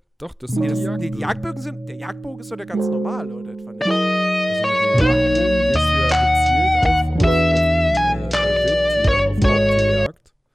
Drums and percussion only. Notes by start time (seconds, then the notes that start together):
4.98 kick, closed hi-hat
5.35 closed hi-hat
5.74 closed hi-hat
6.09 clap, closed hi-hat
6.46 closed hi-hat
6.83 kick, closed hi-hat
7.20 kick, closed hi-hat
7.57 closed hi-hat
7.95 closed hi-hat
8.31 clap, closed hi-hat
8.68 closed hi-hat
9.04 kick, closed hi-hat
9.42 kick, closed hi-hat
9.79 closed hi-hat